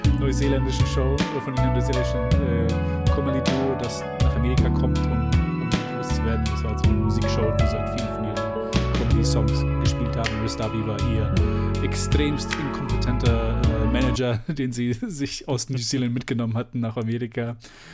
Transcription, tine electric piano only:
0.06 1.15 A3 soft
0.06 1.15 C#4 medium
0.06 1.15 D4 soft
1.58 1.92 E5 loud
1.96 2.13 D5 medium
2.15 2.33 B4 medium
2.33 2.82 D3 medium
2.33 2.82 F#3 soft
2.33 2.83 G#3 soft
2.33 2.83 C#4 medium
2.33 2.68 C#5 medium
2.72 3.09 B4 medium
3.10 3.26 C#5 medium
3.28 3.45 D5 medium
3.47 4.55 E5 medium
4.59 6.81 F#3 medium
4.59 6.81 B3 medium
4.59 6.81 E4 medium
6.85 7.94 G#3 medium
6.85 7.94 A3 medium
6.85 7.95 E4 medium
7.24 7.42 C#5 medium
7.43 7.51 D5 loud
7.61 8.32 E5 loud
8.37 8.55 C#5 medium
8.56 8.72 A4 medium
9.07 11.31 C#3 medium
9.07 11.33 C#4 medium
9.14 11.35 E4 medium
9.14 9.21 A#4 medium
9.24 11.40 B4 medium
11.33 13.57 F#3 medium
11.33 13.59 E4 medium
11.40 13.63 A3 medium
11.40 13.61 G#4 medium
13.60 14.17 B2 medium
13.64 14.17 A3 medium
13.64 14.17 D4 medium
13.71 14.17 C#5 medium

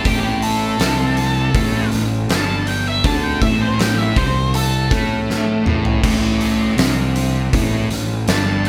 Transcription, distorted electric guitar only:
0.06 0.80 A2 loud
0.81 1.54 C3 loud
1.55 1.91 A2 loud
1.92 2.23 A2 medium
2.31 3.04 G2 loud
3.04 3.41 D3 loud
3.42 4.17 A2 medium
4.17 4.91 C3 loud
4.91 5.65 A3 loud
5.66 6.02 A2 medium
6.03 6.77 A2 medium
6.78 7.52 C3 loud
7.53 7.90 A2 medium
7.91 8.21 A2 medium
8.28 8.68 G2 loud

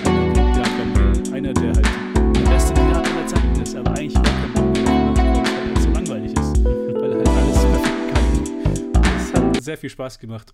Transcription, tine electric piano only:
0.04 2.11 G3 medium
0.04 2.11 B3 medium
0.04 2.12 D4 medium
0.04 2.12 F#4 medium
2.15 4.51 A3 medium
2.15 4.51 C4 medium
2.15 4.52 E4 medium
2.15 4.52 F#4 medium
4.55 6.91 A3 medium
4.55 6.92 C4 medium
4.55 6.62 E4 medium
4.55 6.62 F#4 medium
6.66 6.94 B4 medium
6.95 7.14 A4 medium
7.15 7.25 E4 medium
7.24 9.31 B3 medium
7.24 9.31 D4 medium
7.24 9.32 E4 medium
7.24 9.32 G4 medium
9.34 9.59 B3 medium
9.34 9.59 C4 medium
9.34 9.59 E4 medium
9.34 9.44 F#4 medium
9.43 9.59 G4 medium

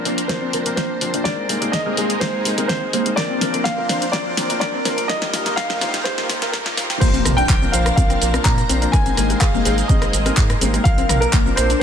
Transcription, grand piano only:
0.00 0.25 D5 medium
0.28 0.73 C5 medium
0.76 1.21 C5 medium
1.24 1.74 D5 medium
1.72 2.22 D#5 loud
2.20 2.65 C5 medium
2.68 3.18 C5 loud
3.16 3.61 D5 loud
3.64 4.14 F5 loud
4.12 4.58 D5 loud
4.60 5.10 D5 loud
5.08 5.53 D#5 loud
5.56 6.06 F5 loud
6.04 6.49 C5 medium
6.52 6.75 A#4 medium
7.00 7.35 C5 medium
7.37 7.74 G5 loud
7.72 7.95 F5 medium
7.96 8.46 F5 loud
8.44 8.94 A#5 loud
8.92 9.42 G#5 loud
9.40 9.90 F5 loud
9.88 10.33 D#5 medium
10.84 11.22 F5 loud
11.20 11.54 A#4 loud
11.56 11.78 C5 medium

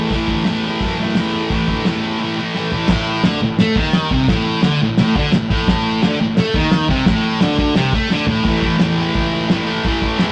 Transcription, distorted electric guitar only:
0.00 0.12 A2 medium
0.00 0.14 E3 medium
0.00 0.16 A3 medium
0.12 0.46 A2 medium
0.12 0.34 E3 loud
0.12 0.29 A3 loud
0.29 0.50 A3 medium
0.34 0.48 E3 medium
0.46 0.81 A2 medium
0.46 0.70 E3 loud
0.46 0.65 A3 loud
0.66 0.86 A3 medium
0.70 0.84 E3 medium
0.82 1.04 A2 medium
0.82 1.01 E3 medium
0.86 0.98 A3 medium
0.99 1.17 E3 medium
0.99 1.18 A3 medium
1.04 1.15 A2 medium
1.15 1.50 A2 medium
1.15 1.36 E3 medium
1.15 1.32 A3 medium
1.33 1.51 E3 medium
1.33 1.53 A3 medium
1.50 1.85 A2 loud
1.50 1.72 E3 medium
1.54 1.67 A3 loud
1.68 1.89 A3 medium
1.73 1.87 E3 medium
1.86 2.18 A2 medium
1.86 2.05 E3 medium
1.90 2.00 A3 medium
2.01 2.23 A3 medium
2.06 2.21 E3 medium
2.19 2.40 A2 medium
2.19 2.38 E3 medium
2.24 2.35 A3 medium
2.36 2.56 E3 medium
2.36 2.58 A3 medium
2.42 2.54 A2 medium
2.55 2.89 A2 medium
2.55 2.75 E3 medium
2.60 2.71 A3 medium
2.72 2.88 A3 medium
2.76 2.91 E3 medium
2.90 3.24 A2 loud
3.26 3.42 D3 medium
3.42 3.56 A2 medium
3.60 3.76 A3 loud
3.76 4.10 D#3 loud
4.12 4.28 C3 loud
4.29 4.62 A2 loud
4.63 4.80 D3 loud
4.82 4.95 A2 medium
4.99 5.16 A2 loud
5.17 5.33 D3 loud
5.34 5.47 A2 medium
5.50 5.67 A2 loud
5.69 6.02 A2 loud
6.03 6.19 D3 loud
6.21 6.34 A2 medium
6.38 6.54 A3 loud
6.55 6.89 D#3 loud
6.89 7.06 C3 loud
7.07 7.41 A2 loud
7.41 7.57 D3 medium
7.58 7.75 D3 loud
7.76 7.92 C3 loud
7.94 8.10 A3 loud
8.11 8.27 D3 loud
8.27 8.43 A2 loud
8.44 8.77 A2 loud
8.44 8.66 E3 medium
8.44 8.61 A3 loud
8.62 8.82 A3 medium
8.66 8.80 E3 medium
8.78 9.48 A2 medium
8.78 9.01 E3 loud
8.82 8.97 A3 loud
8.97 9.53 A3 medium
9.02 9.52 E3 medium
9.49 9.84 A2 medium
9.49 9.71 E3 medium
9.53 9.66 A3 medium
9.67 9.88 A3 medium
9.71 9.85 E3 medium
9.84 10.18 A2 medium
9.84 10.06 E3 loud
9.84 10.01 A3 loud
10.02 10.22 A3 medium
10.07 10.20 E3 medium
10.18 10.32 A2 medium
10.18 10.32 E3 medium
10.18 10.32 A3 loud

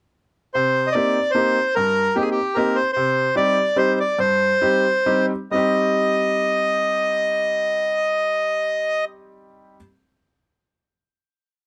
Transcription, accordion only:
0.54 0.89 C5 medium
0.87 0.95 D#5 medium
0.92 1.31 D5 medium
1.31 1.75 C5 medium
1.75 2.17 A#4 medium
2.16 2.23 G4 medium
2.21 2.30 G#4 medium
2.31 2.57 G4 medium
2.55 2.77 A#4 medium
2.76 2.91 C5 medium
2.93 3.35 C5 medium
3.36 3.78 D5 medium
3.78 3.99 C5 medium
4.00 4.20 D5 medium
4.19 5.26 C5 medium
5.52 9.05 D#5 medium

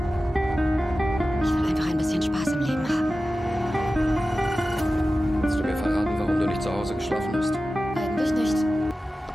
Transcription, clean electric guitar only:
0.00 0.32 F4 medium
0.36 0.54 G4 medium
0.58 0.76 D#4 loud
0.78 0.97 F4 medium
0.99 1.18 G4 medium
1.20 1.39 F4 loud
1.41 2.43 D#4 medium
2.47 2.66 D4 medium
2.69 2.87 C4 medium
2.89 3.08 D#4 loud
3.11 3.70 F4 medium
3.74 3.93 G4 medium
3.96 4.14 D#4 medium
4.16 4.35 F4 medium
4.38 4.56 G4 medium
4.58 4.77 F4 loud
4.80 5.39 D#4 medium
5.43 5.62 D4 medium
5.64 5.83 C4 medium
5.85 6.04 D#4 medium
6.06 6.25 F4 medium
6.28 6.46 D#4 loud
6.48 7.08 F4 medium
7.12 7.30 G4 medium
7.34 7.52 D#4 loud
7.54 7.73 F4 medium
7.76 7.94 G4 medium
7.96 8.15 F4 loud
8.17 8.91 D#4 medium

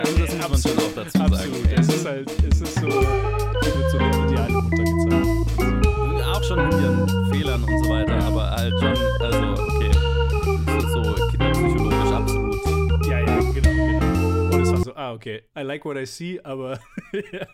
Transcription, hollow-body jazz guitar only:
4.00 4.47 G#3 medium
4.00 4.47 C4 medium
4.00 4.47 G4 medium
4.00 4.47 A#4 medium
5.11 5.22 G3 medium
5.11 5.22 B3 medium
5.11 5.23 C#4 medium
5.61 5.82 G3 medium
5.61 5.82 B3 medium
5.61 5.82 C#4 medium
6.57 7.05 D#3 medium
6.57 7.06 C#4 medium
8.07 8.19 F3 medium
8.07 8.19 A3 medium
8.07 8.19 D#4 medium
8.81 8.93 A#3 medium
8.81 8.93 C#4 medium
8.81 8.93 G#4 medium
8.81 8.93 C5 medium
9.32 9.53 A#3 soft
9.32 9.53 C#4 medium
9.32 9.53 G#4 medium
9.32 9.53 C5 medium
10.67 10.78 D#3 medium
10.67 10.79 C#4 medium
10.67 10.79 G4 medium
10.67 10.79 C5 medium
11.40 11.88 D#3 medium
11.40 11.88 C#4 medium
11.40 11.88 G4 medium
11.40 11.89 C5 medium
11.90 12.47 G#3 medium
11.90 12.47 C4 medium
11.90 12.47 G4 medium
11.90 12.47 A#4 medium
13.27 13.38 A#3 medium
13.27 13.39 D#4 medium
13.27 13.39 F#4 medium
14.01 14.48 F3 medium
14.01 14.49 C4 medium
14.01 14.49 D#4 medium
14.01 14.49 A4 medium

